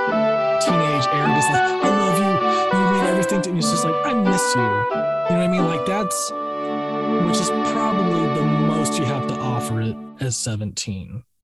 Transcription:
0.10 0.55 D2 medium
0.10 0.38 A4 medium
0.10 0.70 E5 medium
0.38 0.66 G4 soft
0.67 0.75 B3 soft
0.67 0.75 D4 soft
0.67 0.75 G4 soft
0.67 0.96 A4 medium
0.67 1.27 D5 medium
0.97 1.25 G4 medium
1.24 1.70 D2 medium
1.24 1.82 F#4 medium
1.24 1.53 A5 medium
1.54 1.67 F#5 medium
1.81 1.91 C4 soft
1.81 1.90 D4 soft
1.81 1.89 F#4 soft
1.81 2.12 A4 medium
1.81 2.39 D5 medium
2.12 2.41 G4 medium
2.40 2.88 A2 medium
2.40 2.99 F#4 medium
2.40 2.70 D5 medium
2.71 3.04 B4 medium
3.00 3.09 C4 soft
3.00 3.09 D4 soft
3.00 3.31 E4 medium
3.00 3.08 F#4 soft
3.00 3.41 C5 medium
3.32 3.40 D4 soft
3.62 4.12 D2 medium
3.62 4.25 B3 soft
3.62 4.21 D5 medium
4.25 4.34 B3 soft
4.25 4.34 D4 soft
4.25 4.33 G4 soft
4.25 4.34 G4 soft
4.25 4.90 B4 medium
4.58 4.66 F#4 soft
4.90 5.44 D2 soft
4.90 4.98 G4 soft
4.90 5.59 E5 medium
5.25 5.33 A4 soft
5.58 5.66 B3 soft
5.58 5.66 D4 soft
5.58 5.66 G4 soft
5.58 5.93 B4 soft
5.58 6.30 D5 soft
6.30 9.68 D2 soft
6.30 9.68 A3 soft
6.30 9.69 D4 soft
6.30 9.70 F#4 soft
6.30 9.68 D5 soft

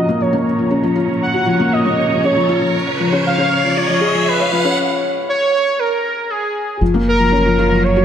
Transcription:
0.00 0.20 F3 medium
0.00 0.09 A#3 medium
0.00 0.71 C#4 medium
0.00 4.78 C#4 medium
0.00 0.95 F4 medium
0.00 1.34 F#4 medium
0.00 0.23 D#5 medium
0.00 3.97 A#5 medium
0.00 riser medium
0.09 0.20 A#3 medium
0.20 0.32 F3 medium
0.20 0.72 C#5 medium
0.33 0.45 A#3 medium
0.42 4.78 C#5 medium
0.59 0.66 F3 medium
0.71 0.83 C#4 medium
0.83 0.96 F3 medium
0.95 1.08 F4 medium
1.08 1.21 F3 medium
1.22 1.74 F#5 loud
1.34 1.42 F#4 medium
1.46 1.59 F3 loud
1.60 1.72 A#3 loud
1.72 1.85 F3 medium
1.72 2.26 D#5 medium
1.86 1.98 A#3 medium
2.11 2.18 F3 medium
2.24 2.36 C#4 medium
2.24 2.75 C#5 medium
2.36 2.48 F3 medium
2.49 2.61 F4 loud
2.61 2.74 F3 medium
2.74 4.78 C#3 medium
2.87 2.94 C#5 medium
3.00 3.12 F3 medium
3.12 3.25 C#4 medium
3.25 3.37 F3 medium
3.25 3.78 F5 loud
3.38 3.50 C#4 medium
3.64 3.71 F3 medium
3.76 3.88 F4 medium
3.76 4.30 C#5 loud
3.81 4.78 G#4 medium
3.89 4.01 F3 medium
4.01 4.13 G#4 loud
4.14 4.26 F3 medium
4.28 4.79 B4 medium
4.40 4.47 C#5 medium
4.52 4.64 F3 loud
4.65 4.77 C#4 loud
5.29 5.81 C#5 loud
5.79 6.32 A#4 loud
6.30 6.81 G#4 medium
6.81 8.04 F#1 medium
6.81 6.93 F3 medium
6.81 8.04 F#3 medium
6.94 7.06 A#3 medium
7.08 7.85 A#4 medium
7.20 7.27 F3 medium
7.32 7.44 C#4 medium
7.45 7.57 F3 loud
7.59 7.70 F4 loud
7.71 7.83 F3 medium
7.84 8.04 C#5 loud
7.96 8.03 F#4 medium

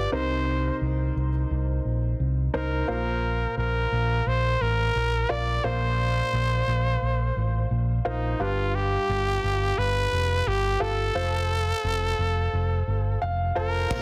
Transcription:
0.00 0.15 F4 medium
0.00 0.14 G4 medium
0.00 0.14 B4 medium
0.00 0.13 D5 medium
0.12 0.69 C2 medium
0.12 1.12 C3 medium
0.12 1.29 D#4 medium
0.12 1.29 A#4 soft
0.12 1.29 C5 medium
0.12 0.78 C5 medium
0.81 1.10 C2 medium
1.16 1.44 C2 medium
1.51 1.79 C2 medium
1.85 2.13 A#1 medium
2.20 2.48 C2 medium
2.54 2.82 C2 medium
2.54 2.83 D#4 medium
2.54 2.83 A#4 medium
2.54 2.87 A#4 medium
2.54 2.83 C5 medium
2.88 3.45 A#1 medium
2.88 3.88 A#2 medium
2.88 4.05 F4 medium
2.88 4.05 A#4 medium
2.88 3.54 A#4 medium
2.88 4.05 C5 medium
3.57 3.85 A#1 medium
3.57 4.29 A#4 medium
3.92 4.20 A#1 medium
4.26 4.55 A#1 medium
4.26 4.63 C5 medium
4.61 4.89 A1 medium
4.61 5.32 A#4 medium
4.95 5.24 A#1 medium
5.29 5.58 A#1 medium
5.29 5.59 F4 medium
5.29 5.59 A#4 soft
5.29 5.59 D5 medium
5.29 5.66 D5 medium
5.64 6.21 A#1 medium
5.64 6.64 A#2 medium
5.64 6.81 F4 medium
5.64 6.81 A#4 medium
5.64 6.81 C5 medium
5.64 7.71 C5 medium
6.33 6.61 A#1 medium
6.67 6.96 A#1 medium
7.02 7.30 A#1 medium
7.36 7.65 A1 medium
7.71 7.99 A#1 medium
8.05 8.34 A#1 medium
8.05 8.43 D#4 medium
8.05 8.34 F4 medium
8.05 8.34 A#4 medium
8.05 8.35 C5 medium
8.39 8.96 G1 medium
8.39 9.39 G2 medium
8.39 9.56 F4 medium
8.39 8.77 F4 medium
8.39 9.57 G4 medium
8.39 9.57 B4 medium
8.75 9.80 G4 medium
9.09 9.37 G1 medium
9.43 9.72 G1 medium
9.78 10.06 G1 medium
9.78 10.49 B4 loud
10.12 10.40 F1 medium
10.47 10.75 G1 medium
10.47 10.83 G4 medium
10.80 11.09 G1 medium
10.80 11.10 F4 medium
10.80 11.10 G4 medium
10.80 11.10 A4 medium
10.80 13.22 A4 medium
11.15 11.72 F1 medium
11.15 12.32 F4 medium
11.15 12.32 A4 medium
11.15 12.32 C5 medium
11.84 12.12 F1 medium
12.18 12.47 F1 medium
12.53 12.81 F1 medium
12.87 13.16 G1 medium
13.22 13.50 F1 medium
13.22 13.54 F5 medium
13.55 13.85 F1 medium
13.55 13.85 F4 medium
13.55 13.85 A4 medium
13.55 14.01 A#4 medium
13.55 13.85 C5 medium
13.55 13.88 A5 medium
13.90 14.01 A#1 medium
13.90 14.01 A#2 medium
13.90 14.01 C3 medium
13.90 14.01 F4 medium
13.90 14.01 A#4 medium
13.90 14.01 C5 medium
13.90 kick loud
13.90 crash medium

